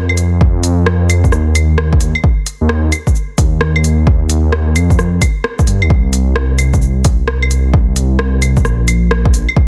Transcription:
Already playing: detuned saw bass F2
0.09 claves
0.17 open hi-hat, shaker
0.41 kick
0.63 open hi-hat, shaker
0.86 cross-stick
1.10 open hi-hat, claves, shaker
1.24 kick, shaker
1.32 detuned saw bass D#2, cross-stick, shaker
1.55 open hi-hat, claves, shaker
1.78 cross-stick
1.93 kick
2.01 open hi-hat, shaker
2.15 claves
2.24 kick
2.46 open hi-hat, shaker
2.61 detuned saw bass D#2
2.69 cross-stick
2.92 open hi-hat, claves, shaker
3.07 kick, shaker
3.15 shaker
3.38 detuned saw bass D#2, kick, open hi-hat, shaker
3.61 cross-stick
3.76 claves
3.84 open hi-hat, shaker
4.07 kick
4.30 open hi-hat, shaker
4.52 cross-stick
4.75 detuned saw bass F2, open hi-hat, claves, shaker
4.90 kick, shaker
4.99 cross-stick, shaker
5.22 kick, open hi-hat, claves, shaker
5.44 cross-stick
5.59 kick, shaker
5.67 detuned saw bass G2, open hi-hat, shaker
5.82 detuned saw bass D#2, claves
5.90 detuned saw bass C2, kick
6.13 open hi-hat, shaker
6.36 cross-stick
6.59 open hi-hat, claves, shaker
6.74 kick, shaker
6.82 shaker
7.05 detuned saw bass C2, kick, open hi-hat, shaker
7.28 cross-stick
7.42 claves
7.51 open hi-hat, shaker
7.74 kick
7.96 open hi-hat, shaker
8.19 cross-stick
8.42 open hi-hat, claves, shaker
8.57 kick, shaker
8.65 detuned saw bass A#1, cross-stick, shaker
8.88 open hi-hat, claves, shaker
9.11 cross-stick
9.25 kick
9.34 open hi-hat, shaker
9.49 claves
9.56 kick

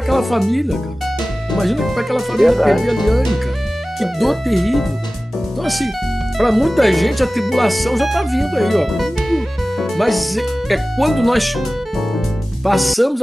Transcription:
0.03 soprano saxophone A4
0.10 upright bass F#2, grand piano F#3 B3 E4 A4 C#5, open hi-hat
0.41 closed hi-hat
0.70 upright bass C#2, grand piano E3 A3 D#4 G#4 B4, open hi-hat
1.01 soprano saxophone F#5, cross-stick, closed hi-hat
1.18 soprano saxophone E5, snare, ride
1.29 upright bass A1
1.48 grand piano E3 A3 D4 G4 C5, snare
1.60 closed hi-hat
1.77 grand piano E3 A3 D4 G4 C5, soprano saxophone C5, open hi-hat
1.88 upright bass E1, open hi-hat
2.09 soprano saxophone A4
2.18 soprano saxophone B4, cross-stick, closed hi-hat
2.28 snare
2.36 soprano saxophone C5, snare, open hi-hat
2.48 upright bass A1, soprano saxophone B4, open hi-hat
2.66 grand piano D3 G3 C4 F#4 B4, soprano saxophone A4
2.78 closed hi-hat
2.88 snare
2.96 grand piano E3 A3 D4 G4 C5, snare, open hi-hat
3.06 upright bass C2, open hi-hat
3.25 soprano saxophone B4, snare, ride
3.55 soprano saxophone D5, open hi-hat
3.65 upright bass E2, open hi-hat
3.84 soprano saxophone F#5
3.96 closed hi-hat
4.14 soprano saxophone E5, open hi-hat
4.25 upright bass C2, open hi-hat
4.56 cross-stick, closed hi-hat
4.64 upright bass D2
4.73 upright bass B1, grand piano E3 A3 D4 G4 C5, open hi-hat
4.84 upright bass A1, open hi-hat
5.03 snare
5.14 upright bass A#1, closed hi-hat
5.32 grand piano F#3 B3 E4 A4 D5, open hi-hat
5.43 upright bass E1, open hi-hat
5.64 soprano saxophone G5
5.73 cross-stick, closed hi-hat
5.90 soprano saxophone F#5, muted upright bass stroke, open hi-hat
6.02 upright bass F#1, open hi-hat
6.21 kick
6.32 soprano saxophone E5, closed hi-hat
6.50 upright bass E1, open hi-hat
6.61 upright bass C#2, grand piano F#3 B3 E4 A4 C#5, open hi-hat
6.65 soprano saxophone B4
6.82 soprano saxophone A4
6.92 grand piano G#3 C#4 F#4 B4 D#5, cross-stick, closed hi-hat
7.11 soprano saxophone C#5, snare, open hi-hat
7.20 upright bass F#2, soprano saxophone B4, open hi-hat
7.52 grand piano F#3 B3 E4 A4 C#5, soprano saxophone A4, closed hi-hat
7.79 upright bass C#2, open hi-hat
7.99 soprano saxophone G#5
8.11 cross-stick, closed hi-hat
8.22 soprano saxophone F5
8.29 soprano saxophone F#5
8.40 upright bass F#2, open hi-hat
8.60 grand piano F#3 B3 E4 A4 C#5
8.70 soprano saxophone E5, closed hi-hat
8.87 upright bass E2, grand piano F#3 B3 E4 A4 E5, open hi-hat
8.99 upright bass C#2, soprano saxophone B4, open hi-hat
9.16 soprano saxophone A4, kick, ride
9.46 soprano saxophone C#5
9.58 upright bass F#2, soprano saxophone B4, open hi-hat
9.77 grand piano F#3 B3 E4 A4 C#5
9.89 soprano saxophone A4, closed hi-hat
10.06 grand piano A3 D#4 G#4 C#5 E5, muted upright bass stroke, snare
10.17 upright bass C#2, open hi-hat
10.38 soprano saxophone B4
10.47 cross-stick, closed hi-hat
10.64 upright bass B1, soprano saxophone C#5, open hi-hat
10.76 upright bass A1, soprano saxophone F#5, open hi-hat
11.06 grand piano E3 A3 D4 G4 C5, soprano saxophone E5, closed hi-hat
11.24 muted upright bass stroke, open hi-hat
11.34 upright bass E1, soprano saxophone D5, open hi-hat
11.54 grand piano D3 G3 C4 F#4 B4, soprano saxophone C5
11.65 soprano saxophone B4, cross-stick, closed hi-hat
11.81 soprano saxophone A4, muted upright bass stroke
11.93 upright bass A1, grand piano F3 A#3 D#4 G#4 C#5, open hi-hat
12.13 grand piano E3 A3 D4 G4 C5
12.22 upright bass G#1, closed hi-hat
12.42 open hi-hat
12.52 upright bass C2, open hi-hat
12.72 grand piano D3 G3 C4 F#4 B4, soprano saxophone B4
12.83 cross-stick, closed hi-hat

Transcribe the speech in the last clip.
aquela família, cara. Imagina para aquela família Verdade. perder a Liane, cara. Que dor terrível. Então, assim, para muita gente a tribulação já está vindo aí, ó. Mas é quando nós passamos